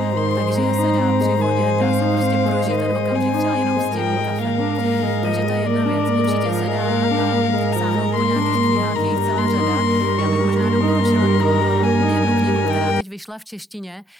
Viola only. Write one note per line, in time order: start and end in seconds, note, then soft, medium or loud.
0.00 0.17 G#3 soft
0.15 0.38 D#3 soft
0.37 0.59 G#3 soft
0.58 0.80 C4 soft
0.79 1.02 D#4 soft
1.00 1.22 C4 soft
1.21 1.38 G#3 soft
1.39 1.61 D#3 soft
1.59 1.82 G#3 soft
1.81 2.04 C4 soft
2.02 2.25 D#4 soft
2.23 2.47 C4 soft
2.46 2.70 G#3 soft
2.69 2.93 D#3 soft
2.92 3.13 G#3 soft
3.11 3.36 C4 soft
3.35 3.57 D#4 soft
3.56 3.78 C4 soft
3.76 3.95 G#3 soft
3.96 4.18 F3 soft
4.17 4.41 G#3 soft
4.39 4.62 A#3 soft
4.60 4.82 D4 soft
4.80 5.03 A#3 soft
5.02 5.24 G#3 soft
5.23 5.45 F3 soft
5.44 5.66 G#3 soft
5.64 5.87 A#3 soft
5.86 6.09 D4 soft
6.08 6.29 A#3 soft
6.28 6.47 G#3 soft
6.47 6.69 F3 soft
6.67 6.91 G#3 soft
6.90 7.12 A#3 soft
7.11 7.34 D4 soft
7.32 7.55 A#3 soft
7.53 7.77 G#3 soft
7.76 7.97 F3 soft
7.95 8.17 G#3 soft
8.16 8.37 A#3 soft
8.36 8.57 D4 soft
8.55 8.77 A#3 soft
8.76 8.95 G#3 soft
8.97 9.18 D#3 soft
9.16 9.38 G3 soft
9.36 9.59 A#3 soft
9.58 9.80 D#4 soft
9.79 10.02 A#3 soft
10.01 10.22 G3 soft
10.20 10.41 D#3 soft
10.40 10.62 G3 soft
10.61 10.83 A#3 soft
10.81 11.03 D#4 soft
11.01 11.24 A#3 soft
11.22 11.40 G3 soft
11.41 11.62 D#3 soft
11.61 11.83 G3 soft
11.82 12.04 A#3 soft
12.03 12.26 D#4 soft
12.25 12.48 A#3 soft
12.46 12.67 G3 soft
12.66 12.90 D#3 soft
12.88 13.01 G3 soft